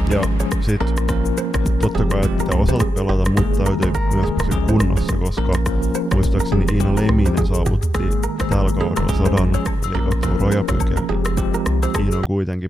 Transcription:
Already playing: sub bass C#2, tine electric piano F3 G#3 C#4 G#4, downlifter
0.11 kora C5, shaker
0.23 sub bass G#1, cross-stick, shaker
0.40 tine electric piano F3 G#3 C#4 G#4, kora C#5, shaker
0.52 kick, cross-stick, shaker
0.68 shaker
0.80 sub bass A#1, tine electric piano F3 A#3 C#4 A#4, kora A#4
0.97 cross-stick, shaker
1.09 tine electric piano F3 A#3 C#4 A#4, kick, cross-stick, shaker
1.25 shaker
1.37 kora C5, shaker
1.54 sub bass A#1, tine electric piano F3 A#3 C#4 A#4, kora C#5, kick, cross-stick, shaker
1.66 kick, shaker
1.83 kora A#4, shaker
1.94 sub bass F1, tine electric piano F3 G#3 C4 G4, kora G#4
2.11 cross-stick, shaker
2.23 tine electric piano F3 G#3 C4 G4, kick, shaker
2.40 kora A#4, shaker
2.52 sub bass C2, cross-stick, shaker
2.68 tine electric piano F3 G#3 C4 G4, kora C5, shaker
2.80 kora G#4, kick, cross-stick, shaker
2.97 shaker
3.09 sub bass G1, kora G4
3.25 cross-stick, shaker
3.37 sub bass G#1, tine electric piano D#3 G#3 A#3 G#4, kora G#4, kick, cross-stick, shaker
3.54 shaker
3.66 kora A#4, shaker
3.82 sub bass G#1, tine electric piano D#3 G#3 A#3 G#4, kora C5, kick, cross-stick, shaker
3.95 kora A#4, kick, shaker
4.11 shaker
4.23 tine electric piano D#3 G#3 A#3 G#4, kora G#4
4.39 sub bass D#1, kora A#4, cross-stick, shaker
4.51 sub bass C#2, tine electric piano F3 G#3 C#4 G#4, kick, shaker
4.68 kora C5, shaker
4.80 sub bass G#1, cross-stick, shaker
4.97 tine electric piano F3 G#3 C#4 G#4, kora C#5, shaker
5.09 kick, cross-stick, shaker
5.26 shaker
5.37 sub bass A#1, tine electric piano F3 A#3 C#4 A#4, kora A#4
5.54 cross-stick, shaker
5.66 tine electric piano F3 A#3 C#4 A#4, kick, cross-stick, shaker
5.83 shaker
5.95 kora C5, shaker
6.11 sub bass A#1, tine electric piano F3 A#3 C#4 A#4, kora C#5, kick, cross-stick, shaker
6.23 kick, shaker
6.40 kora A#4, shaker
6.51 sub bass F1, tine electric piano F3 G#3 C4 G4, kora G#4
6.68 cross-stick, shaker
6.80 tine electric piano F3 G#3 C4 G4, kick, shaker
6.97 kora A#4, shaker
7.09 sub bass C2, cross-stick
7.25 tine electric piano F3 G#3 C4 G4, kora C5, shaker
7.37 kora G#4, kick, high tom, shaker
7.54 sub bass G#1, shaker
7.66 sub bass G1, kora G4, mid tom, shaker
7.83 floor tom, shaker
7.94 sub bass G#1, tine electric piano D#3 G#3 A#3 G#4, kora G#4, kick, cross-stick, high agogo, shaker
8.11 shaker
8.23 kora A#4, shaker
8.39 sub bass G#1, tine electric piano D#3 G#3 A#3 G#4, kora C5, kick, cross-stick, high agogo, shaker
8.51 kora A#4, kick, low woodblock, shaker
8.68 shaker
8.80 tine electric piano D#3 G#3 A#3 G#4, kora G#4
8.96 sub bass D#1, kora A#4, cross-stick, high agogo, shaker
9.09 sub bass C#2, tine electric piano F3 G#3 C#4 G#4, kick, shaker
9.25 kora C5, shaker
9.37 sub bass G#1, cross-stick, shaker
9.54 tine electric piano F3 G#3 C#4 G#4, kora C#5, high agogo, shaker
9.66 kick, cross-stick, low woodblock, shaker
9.83 high agogo, shaker
9.94 sub bass A#1, tine electric piano F3 A#3 C#4 A#4, kora A#4
10.11 cross-stick, shaker
10.23 tine electric piano F3 A#3 C#4 A#4, kick, cross-stick, high agogo, shaker
10.40 shaker
10.52 kora C5, shaker
10.68 sub bass A#1, tine electric piano F3 A#3 C#4 A#4, kora C#5, kick, cross-stick, high agogo, shaker
10.80 kick, low woodblock, shaker
10.97 kora A#4, shaker
11.09 sub bass F1, tine electric piano F3 G#3 C4 G4, kora G#4
11.25 cross-stick, high agogo, shaker
11.37 tine electric piano F3 G#3 C4 G4, kick, shaker
11.54 kora A#4, shaker
11.66 sub bass C2, cross-stick, shaker
11.82 tine electric piano F3 G#3 C4 G4, kora C5, high agogo, shaker
11.94 kora G#4, kick, cross-stick, low woodblock, shaker
12.11 high agogo, shaker

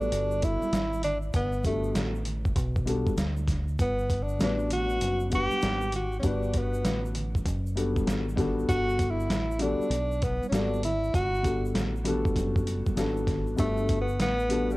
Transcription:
Already playing: grand piano G3 B3 D4 F#4 A4, tenor saxophone D4
0.02 high conga, shaker
0.12 fingered electric bass G1, closed hi-hat, shaker
0.31 shaker
0.42 tenor saxophone E4, kick, closed hi-hat, shaker
0.61 muted fingered electric bass stroke, high conga, shaker
0.72 fingered electric bass G#1, snare, closed hi-hat, shaker
0.93 high conga, shaker
1.03 tenor saxophone D4, closed hi-hat, low conga, shaker
1.22 shaker
1.33 fingered electric bass G1, tenor saxophone B3, kick, closed hi-hat, shaker
1.52 shaker
1.63 grand piano G3 B3 D4 F#4 A4, tenor saxophone A3, kick, closed hi-hat, shaker
1.84 shaker
1.95 fingered electric bass A1, snare, closed hi-hat, low conga, shaker
2.15 shaker
2.25 closed hi-hat, low conga, shaker
2.45 kick, high conga, shaker
2.56 fingered electric bass B1, kick, closed hi-hat, shaker
2.76 kick, shaker
2.86 grand piano G3 B3 D4 F#4 A4, closed hi-hat, shaker
3.06 muted fingered electric bass stroke, kick, high conga, shaker
3.17 fingered electric bass D2, snare, closed hi-hat, shaker
3.37 high conga, shaker
3.48 kick, snare, closed hi-hat, low conga, shaker
3.68 shaker
3.79 fingered electric bass G1, tenor saxophone B3, kick, closed hi-hat, shaker
3.98 shaker
4.09 kick, closed hi-hat, shaker
4.23 tenor saxophone D4
4.29 shaker
4.39 fingered electric bass A1, grand piano G3 B3 D4 F#4 B4, tenor saxophone D4, snare, closed hi-hat, low conga, shaker
4.59 shaker
4.70 tenor saxophone F#4, closed hi-hat, low conga, shaker
4.89 high conga, shaker
5.01 fingered electric bass F#1, closed hi-hat, shaker
5.20 shaker
5.30 grand piano G3 B3 D4 B4 F#5, kick, closed hi-hat, shaker
5.35 tenor saxophone G4
5.51 muted fingered electric bass stroke, high conga, shaker
5.61 fingered electric bass G#1, snare, closed hi-hat, shaker
5.81 high conga, shaker
5.92 tenor saxophone F#4, closed hi-hat, low conga, shaker
6.12 shaker
6.19 fingered electric bass G1, grand piano G3 B3 D4, tenor saxophone C#4, closed hi-hat, shaker
6.23 tenor saxophone D4, grand piano F#4 B4, kick
6.43 shaker
6.54 kick, closed hi-hat, shaker
6.58 tenor saxophone B3
6.74 shaker
6.85 fingered electric bass A1, snare, closed hi-hat, low conga, shaker
7.05 shaker
7.15 closed hi-hat, low conga, shaker
7.35 kick, high conga, shaker
7.45 fingered electric bass F#1, kick, closed hi-hat, shaker
7.66 shaker
7.76 grand piano G3 B3 D4 F#4 A4, closed hi-hat, shaker
7.96 kick, high conga, shaker
8.06 fingered electric bass G#1, snare, closed hi-hat, shaker
8.29 high conga, shaker
8.36 grand piano G3 B3 D4 F#4 A4, kick, snare, closed hi-hat, low conga, shaker
8.59 shaker
8.68 fingered electric bass G1, tenor saxophone F#4, kick, closed hi-hat, shaker
8.89 shaker
8.99 kick, closed hi-hat, shaker
9.10 tenor saxophone E4
9.20 shaker
9.29 fingered electric bass A1, snare, closed hi-hat, low conga, shaker
9.51 shaker
9.59 grand piano G3 B3 D4 F#4 A4, tenor saxophone D4, closed hi-hat, low conga, shaker
9.79 muted fingered electric bass stroke, high conga, shaker
9.90 fingered electric bass B1, closed hi-hat, shaker
10.12 shaker
10.22 tenor saxophone B3, kick, closed hi-hat, shaker
10.41 muted fingered electric bass stroke, high conga, shaker
10.49 fingered electric bass G#1, grand piano G3 B3 D4, tenor saxophone C#4, snare, closed hi-hat
10.54 tenor saxophone D4, grand piano F#4 A4, shaker
10.74 high conga, shaker
10.83 tenor saxophone E4, closed hi-hat, low conga, shaker
11.04 shaker
11.14 fingered electric bass G1, tenor saxophone F#4, kick, closed hi-hat, shaker
11.34 shaker
11.43 grand piano G3 B3 D4 F#4 A4, kick, closed hi-hat, shaker
11.65 shaker
11.74 fingered electric bass A1, snare, closed hi-hat, low conga, shaker
11.96 shaker
12.04 grand piano G3 B3 D4 F#4 A4, closed hi-hat, low conga, shaker
12.25 kick, high conga, shaker
12.36 fingered electric bass F#1, kick, closed hi-hat, shaker
12.56 kick, shaker
12.67 closed hi-hat, shaker
12.86 muted fingered electric bass stroke, kick, high conga, shaker
12.95 fingered electric bass G#1, grand piano G3 B3 D4 F#4 A4, snare, closed hi-hat, shaker
13.17 high conga, shaker
13.27 kick, snare, closed hi-hat, low conga, shaker
13.47 shaker
13.56 fingered electric bass G1, grand piano G3 B3 D4 F#4 A4, tenor saxophone A3, kick, closed hi-hat, shaker
13.77 shaker
13.88 kick, closed hi-hat, shaker
14.01 tenor saxophone B3
14.08 shaker
14.19 fingered electric bass A1, tenor saxophone B3, snare, closed hi-hat, low conga, shaker
14.39 shaker
14.49 grand piano G3 B3 D4 F#4 A4, closed hi-hat, low conga, shaker
14.71 tenor saxophone G3, high conga, shaker

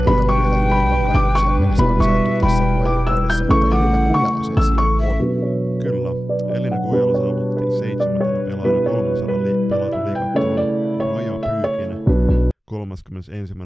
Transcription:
Already playing: ambient pad D4 B4
0.06 808-style bass G1, grand piano B2 G3 D4 B4, ambient pad G3, felt piano B5
0.28 flute G5, felt piano C#6
0.71 felt piano B5
0.83 808-style bass B1
0.98 808-style bass G1
1.14 808-style bass G1, felt piano D6
1.35 felt piano C#6
1.57 808-style bass G2
1.68 808-style bass G1
1.78 808-style bass E1, grand piano B2 G3 E4 B4, felt piano B5
2.00 808-style bass E1, flute E5, felt piano C#6
2.43 808-style bass E1, flute G5, felt piano B5
2.85 felt piano D6
3.07 felt piano E6
3.30 felt piano G6
3.48 808-style bass A1, grand piano C#3 A3 E4 A4, felt piano C#6
3.71 flute F#5, felt piano D6
4.14 felt piano C#6
4.57 808-style bass A1, felt piano E6
4.78 felt piano C#6
5.00 flute E5
5.20 grand piano B2 F#3 D4 B4, ambient pad D4, felt piano B4
5.43 felt piano C#5
5.86 felt piano B4
6.29 felt piano D5
6.50 felt piano D5
6.71 felt piano F#5
6.91 grand piano B2 G3 D4 B4, ambient pad G3 B4, felt piano B4
7.14 felt piano C#5
7.57 felt piano B4
8.00 felt piano D5
8.21 felt piano C#5
8.63 grand piano B2 G3 E4 B4, ambient pad E4, felt piano B4
8.86 felt piano C#5
9.28 felt piano B4
9.71 felt piano D5
9.92 felt piano E5
10.15 felt piano G5
10.34 grand piano C#3 A3 E4 A4, felt piano C#5
10.57 felt piano D5
11.00 felt piano C#5
11.43 felt piano E5
11.64 felt piano C#5
12.06 808-style bass B1, grand piano B2 F#3 D4 B4
12.29 808-style bass B1

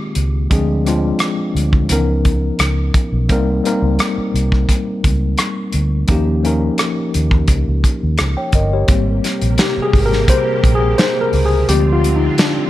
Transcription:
Already playing: tine electric piano D#3 G#3 A#3 C4 F4 G4
0.15 fingered electric bass C#2, closed hi-hat
0.50 fingered electric bass D2, tine electric piano F3 G#3 C4 D4 G#4, kick, closed hi-hat
0.86 tine electric piano F3 G#3 C4 D4 F4, cross-stick, closed hi-hat
1.19 cross-stick, closed hi-hat
1.55 fingered electric bass D2, closed hi-hat
1.73 kick
1.89 fingered electric bass C#2, tine electric piano E3 B3 C#4 D#4 A#4, closed hi-hat
1.96 tine electric piano F3
2.25 kick, closed hi-hat
2.59 fingered electric bass C#2, cross-stick, closed hi-hat
2.94 kick, closed hi-hat
3.12 fingered electric bass B1
3.29 fingered electric bass C2, tine electric piano G3 A#3 C4 D#4 A#4, kick, closed hi-hat
3.64 tine electric piano G3 A#3 C4 D#4 A#4, cross-stick, closed hi-hat
3.82 fingered electric bass C#2
3.99 cross-stick, closed hi-hat
4.18 muted fingered electric bass stroke
4.34 fingered electric bass C2, closed hi-hat
4.52 kick, cross-stick
4.69 kick, closed hi-hat
5.04 fingered electric bass C#2, kick, closed hi-hat
5.38 cross-stick, closed hi-hat
5.73 fingered electric bass D2, closed hi-hat
6.08 fingered electric bass D#2, tine electric piano F3 A#3 C#4 D#4 G4, kick, closed hi-hat
6.43 tine electric piano F3 A#3 C#4 D#4 A#4, closed hi-hat
6.78 cross-stick, closed hi-hat
7.14 fingered electric bass D#2, closed hi-hat
7.31 kick
7.48 fingered electric bass C#2, kick, closed hi-hat
7.68 fingered electric bass C#2
7.84 kick, closed hi-hat
8.03 fingered electric bass D#2
8.18 fingered electric bass C#2, cross-stick, closed hi-hat
8.37 tine electric piano C#5 G5
8.52 fingered electric bass G1, tine electric piano A#4 D#5, kick, closed hi-hat
8.73 tine electric piano G4 C#5
8.88 fingered electric bass G#1, string machine C3 A#3 G4, tine electric piano G3 A#3 C4, kick, closed hi-hat
9.24 snare, closed hi-hat
9.42 fingered electric bass A#1, closed hi-hat
9.58 tine electric piano G4, snare, closed hi-hat
9.77 muted fingered electric bass stroke
9.82 tine electric piano G#4
9.93 fingered electric bass G#1, kick, open hi-hat
10.06 tine electric piano A#4
10.13 snare
10.28 tine electric piano C5, kick, closed hi-hat
10.63 fingered electric bass A#1, kick, closed hi-hat
10.75 tine electric piano G#4
10.98 tine electric piano C5, snare, closed hi-hat
11.21 tine electric piano A#4
11.33 fingered electric bass C#2, open hi-hat
11.45 tine electric piano G#4
11.68 fingered electric bass D2, string machine D3 C4 F4, tine electric piano F3 G#3 C4 G4, closed hi-hat
11.92 tine electric piano F4
12.04 closed hi-hat
12.16 tine electric piano D#4
12.38 tine electric piano D4, snare, closed hi-hat

